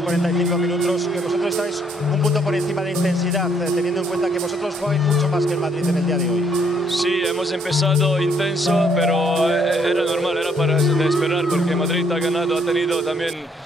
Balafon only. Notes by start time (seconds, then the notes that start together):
Already playing: E4
0.09 F3
0.32 F4
0.56 F4
0.79 F4
1.05 G4
1.28 F4
1.52 A4
2.00 D3
2.24 A4
2.48 F4
2.72 G4
2.95 F3
3.43 F4
3.68 F4
3.92 G4
4.15 F4
4.86 D3
5.10 A4
5.34 F4
5.57 G4
5.81 F3
6.05 F4
6.29 F4
6.52 F4
6.76 G4
6.99 F4
7.23 A4
7.71 D3
7.94 A4
8.19 F4
8.43 G4
8.66 F3 F5
8.77 E5
8.90 D5
9.02 F5
9.13 G5
9.25 F5
9.37 F4 E5
9.49 D5
9.61 C5
9.73 B4
9.84 F4 A4
9.97 B4
10.09 C5
10.20 B4
10.32 A4
10.44 G4
10.56 D3 A4
10.68 G4
10.80 F4
10.92 E4
11.04 F4
11.15 G4
11.28 F4
11.39 E4
11.51 F3
11.74 G4
11.98 F4
12.21 F4
12.45 F4
12.68 F4
12.92 A4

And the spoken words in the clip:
45 minutos, que vosotros estáis un punto por encima de intensidad, eh, teniendo en cuenta que vosotros jugáis mucho más que el Madrid en el día de hoy. Sí, hemos empezado intenso, pero eh, era normal, era para de esperar, porque Madrid ha ganado, ha tenido también